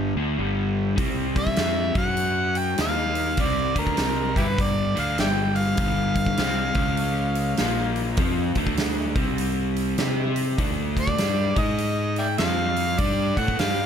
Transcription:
Already playing: G1 G2 D3 G3
0.16 D2 D3 A3 D4
0.38 G1 G2 D3 G3
0.96 C2 C3 G3 C4, kick, open hi-hat
1.36 E5, kick, open hi-hat
1.47 kick
1.56 F2 F3 C4 F4, snare, open hi-hat
1.95 F#2 F#3 C#4 F#4 F#5, kick, open hi-hat
2.17 open hi-hat
2.55 G5, open hi-hat
2.78 D#2 D#3 A#3 D#4 F5, snare, open hi-hat
3.15 open hi-hat
3.37 C2 C3 G3 C4, kick, open hi-hat
3.41 D5
3.75 D2 D3 A3 D4 A#4, kick, open hi-hat
3.87 kick
3.97 C2 C3 G3 C4, snare, open hi-hat
4.35 G1 G2 D3 G3 E4 G4 B4, kick, open hi-hat
4.58 D5, kick, open hi-hat
4.95 D2 D3 A3 D4, open hi-hat
5.01 F5
5.18 G1 G2 D3 G3 D5 E5 G5, snare, open hi-hat
5.56 F5, open hi-hat
5.77 G1 G2 D3 G3, kick, open hi-hat
6.15 kick, open hi-hat
6.26 kick
6.37 C2 C3 G3 C4, snare, open hi-hat
6.74 C#2 C#3 G#3 C#4, kick, open hi-hat
6.97 open hi-hat
7.35 open hi-hat
7.57 A#1 A#2 F3 A#3, snare, open hi-hat
7.96 open hi-hat
8.17 F2 F3 C4 F4, kick, open hi-hat
8.55 D2 D3 A3 D4, kick, open hi-hat
8.67 kick
8.77 snare, open hi-hat
9.15 C2 C3 G3 C4, kick, open hi-hat
9.38 open hi-hat
9.76 open hi-hat
9.98 C3 C4 G4 C5, snare, open hi-hat
10.36 open hi-hat
10.58 D2 D3 A3 D4, kick, open hi-hat
10.97 D5, kick, open hi-hat
11.07 kick
11.18 G2 G3 D4 G4, snare, open hi-hat
11.56 G#2 G#3 D#4 G#4 D#5, kick, open hi-hat
11.78 open hi-hat
12.16 D5 E5 G5, open hi-hat
12.38 F2 F3 C4 F4 F5, snare, open hi-hat
12.76 open hi-hat
12.98 G2 G3 D4 G4 D5, kick, open hi-hat
13.37 A2 A3 E4 A4 F#5, kick, open hi-hat
13.48 kick
13.59 G2 G3 D4 G4 F5, snare, open hi-hat

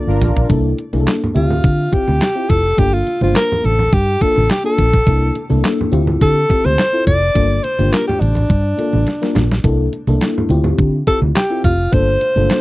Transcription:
Already playing: A#3 D5
0.07 G1 D4 F4 A#4
0.21 A1, floor tom, open hi-hat, muted conga, low conga
0.36 A#1, floor tom
0.49 C2 A#3 D4 E4 A4, kick, closed hi-hat, muted conga
0.78 closed hi-hat, muted conga
0.93 C2 A#3 D4 E4 G#4, high conga
1.00 A4
1.06 snare, clap, closed hi-hat, muted conga
1.24 low conga
1.34 D2 C4 F4 G4 E5, closed hi-hat, muted conga, high conga
1.50 low conga
1.64 D3, kick, closed hi-hat
1.92 C4 E4 F4 G4, kick, closed hi-hat
2.08 D2, high conga
2.21 snare, clap, closed hi-hat, muted conga
2.35 C4 E4 F4 G4
2.49 F1 A4, kick, closed hi-hat, muted conga
2.77 G1 A#3 D4 F4 G4 A4, kick, closed hi-hat, muted conga
2.94 F4
3.07 closed hi-hat, muted conga
3.21 G1 A3 D4 F4 C5, high conga
3.27 A#3
3.35 A#4, snare, clap, closed hi-hat
3.52 low conga
3.64 A1 A4, closed hi-hat, high conga
3.79 low conga
3.93 G2 G4, kick, closed hi-hat
4.21 A#3 D4 F4 A4, kick, closed hi-hat
4.36 A1, high conga
4.49 G4, snare, clap, closed hi-hat, muted conga
4.64 A#3 D4 F4 A4
4.78 A#1, kick, closed hi-hat, muted conga
4.93 kick
5.06 C2 A#3 D4 E4 A4, kick, closed hi-hat
5.35 closed hi-hat, muted conga
5.50 C2 A#3 D4 E4 A4, high conga
5.64 snare, clap, closed hi-hat, muted conga
5.81 low conga
5.92 D2 C4 E4 F4 G4, closed hi-hat, muted conga, high conga
6.07 low conga
6.21 D3 A4, kick, closed hi-hat, muted conga
6.49 C4 E4 F4 G4, kick, closed hi-hat, muted conga
6.65 D2 C5, high conga
6.78 snare, clap, closed hi-hat, muted conga
6.93 C4 E4 F4 A4
7.07 F1 D5, kick, closed hi-hat, muted conga
7.35 G1 A#3 D4 F4 A4, kick, closed hi-hat, muted conga
7.64 C5, closed hi-hat, muted conga
7.79 G1 A#3 D4 F4 G4, closed hi-hat, high conga
7.92 A#4, snare, clap, closed hi-hat, muted conga
8.07 G4, low conga
8.21 A1 D4, closed hi-hat, high conga
8.35 closed hi-hat, low conga
8.49 G2, kick, closed hi-hat, muted conga
8.77 A#3 D4 F4 A4, closed hi-hat, muted conga
8.93 A1, high conga
9.06 snare, closed hi-hat, muted conga
9.21 A#3 D4 F4 A#4, snare
9.35 A#1, snare, open hi-hat, low conga
9.52 snare
9.63 C2 A#3 D4 E4 A4, kick, closed hi-hat, muted conga
9.93 closed hi-hat, muted conga
10.07 C2 A#3 D4 E4 A4, high conga
10.21 snare, clap, closed hi-hat, muted conga
10.38 low conga
10.49 D2 C4 E4 F4 G4, closed hi-hat, muted conga, high conga
10.64 low conga
10.78 D3, kick, closed hi-hat
11.07 C4 E4 F4 G4 A4, kick, closed hi-hat
11.22 D2, high conga
11.35 G4, snare, clap, closed hi-hat
11.50 C4 E4 F4 G4
11.64 F1 F4, kick, closed hi-hat, muted conga
11.93 G1 A#3 D4 F4 A4 C5, kick, closed hi-hat, muted conga
12.21 closed hi-hat, muted conga
12.36 G1 A#3 D4 F4 A4, high conga
12.50 snare, clap, closed hi-hat, muted conga

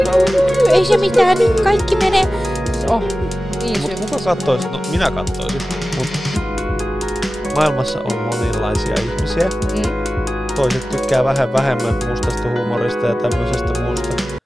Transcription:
Already playing: A#1 C#3 G#3 A#3 F4 F#4 G#4 B4 C#5
0.03 A#3 F4 G#4 A#4, closed hi-hat
0.09 C#5
0.13 closed hi-hat
0.20 closed hi-hat
0.27 B4, snare, clap, closed hi-hat
0.38 closed hi-hat
0.49 C#5, closed hi-hat
0.54 closed hi-hat
0.60 closed hi-hat
0.65 closed hi-hat
0.70 B4, closed hi-hat
0.90 A#3 F4 G#4 B4, closed hi-hat
0.95 C#5
1.11 A#3 F4 G#4, closed hi-hat
1.17 D#5
1.36 F#4, open hi-hat
1.47 A#1
1.58 G#4, closed hi-hat
1.77 A#1 A#3 F4 G#4 A#4, closed hi-hat
1.82 C#5
1.90 closed hi-hat
2.01 snare, clap, closed hi-hat
2.12 B4
2.20 A#1 A#3 F4 G#4, closed hi-hat
2.25 D#5
2.34 A#4
2.44 G#4, closed hi-hat
2.55 closed hi-hat
2.64 A#1 A#3 F4 G#4, closed hi-hat
2.69 D#5
2.74 closed hi-hat
2.81 closed hi-hat
2.86 F#1 F#3 G#3 F#4 G#4, closed hi-hat
2.91 A#4
3.10 closed hi-hat
3.21 F#1
3.31 closed hi-hat
3.51 F#3 F#4 G#4, closed hi-hat
3.56 A#4
3.61 closed hi-hat
3.68 closed hi-hat
3.75 snare, clap, closed hi-hat
3.86 closed hi-hat
3.97 closed hi-hat
4.02 closed hi-hat
4.08 closed hi-hat
4.13 closed hi-hat
4.18 closed hi-hat
4.38 F#3 F#4 G#4, closed hi-hat
4.43 C#5
4.59 F#3 F#4 G#4, closed hi-hat
4.65 A#4
4.84 open hi-hat
4.95 F#1
5.05 closed hi-hat
5.25 F#1 F#3 F#4 G#4, closed hi-hat
5.30 A#4
5.34 closed hi-hat
5.42 closed hi-hat
5.49 snare, closed hi-hat, reverse cymbal
5.60 snare, closed hi-hat
5.69 F#3 F#4 G#4, snare, closed hi-hat
5.74 A#4
5.82 snare
5.92 snare, closed hi-hat
6.00 snare, closed hi-hat
6.07 closed hi-hat
6.12 F#3 F#4 G#4, snare, closed hi-hat
6.17 A#4
6.25 snare
6.33 G#1 G#3 D#4 F4 F#4, closed hi-hat, impact
6.39 B4
6.58 F#4, closed hi-hat
6.69 G#1
6.79 G#4, closed hi-hat
7.01 A#4, closed hi-hat
7.08 closed hi-hat
7.16 closed hi-hat
7.23 B4, snare, clap, closed hi-hat
7.34 closed hi-hat
7.42 G#3 D#4 F#4 C#5, closed hi-hat
7.48 B4, closed hi-hat
7.56 closed hi-hat
7.61 closed hi-hat
7.66 B4, closed hi-hat
7.88 B4, closed hi-hat
8.07 G#3 D#4 F4 F#4, closed hi-hat
8.13 A#4
8.32 F#4, open hi-hat
8.43 G#1
8.53 G#4, closed hi-hat
8.72 G#1 G#3 D#4 F#4 A#4, closed hi-hat
8.78 B4
8.86 closed hi-hat
8.97 snare, clap, closed hi-hat
9.08 B4
9.16 G#1 G#3 D#4 F#4, closed hi-hat
9.21 B4
9.30 G#4
9.40 F#4, closed hi-hat
9.51 closed hi-hat
9.60 G#1 G#3 D#4 F#4, closed hi-hat
9.65 C#5
9.69 closed hi-hat
9.77 closed hi-hat
9.81 G#1 G#3 D#4 F4 F#4, closed hi-hat
9.87 B4
10.05 F#4, closed hi-hat
10.16 G#1
10.27 G#4, closed hi-hat
10.49 A#4, closed hi-hat
10.56 closed hi-hat
10.64 closed hi-hat
10.71 B4, snare, clap, closed hi-hat
10.82 closed hi-hat
10.90 G#3 D#4 F#4 C#5, closed hi-hat
10.95 B4, closed hi-hat
11.03 closed hi-hat
11.09 closed hi-hat
11.14 B4, closed hi-hat
11.36 B4, closed hi-hat
11.55 G#3 D#4 F4 F#4, closed hi-hat
11.61 B4
11.80 F#4, open hi-hat
11.90 G#1
12.01 G#4, closed hi-hat
12.20 G#1 G#3 D#4 F#4 A#4, closed hi-hat
12.26 B4
12.30 closed hi-hat
12.37 closed hi-hat
12.56 B4
12.63 G#3 D#4 F#4
12.69 B4
12.77 G#4
12.88 F#4
13.07 G#3 D#4 F#4
13.12 B4
13.29 A#1 C#3 G#3 A#3 F4 G#4, closed hi-hat
13.34 C#5
13.53 F#4, closed hi-hat
13.64 A#1
13.75 G#4, closed hi-hat
13.95 A#3 F4 G#4 A#4, closed hi-hat
14.00 C#5
14.04 closed hi-hat
14.11 closed hi-hat
14.19 B4, snare, clap, closed hi-hat
14.29 closed hi-hat

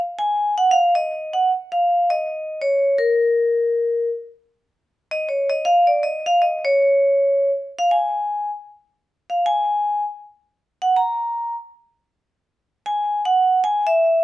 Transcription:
0.19 G#5
0.58 F#5
0.71 F5
0.95 D#5
1.33 F#5
1.72 F5
2.10 D#5
2.62 C#5
2.98 A#4
5.11 D#5
5.29 C#5
5.50 D#5
5.65 F5
5.87 D5
6.03 D#5
6.26 F5
6.42 D#5
6.65 C#5
7.79 F5
7.91 G#5
9.30 F5
9.46 G#5
10.82 F#5
10.96 A#5
12.86 G#5
13.25 F#5
13.64 G#5
13.87 E5

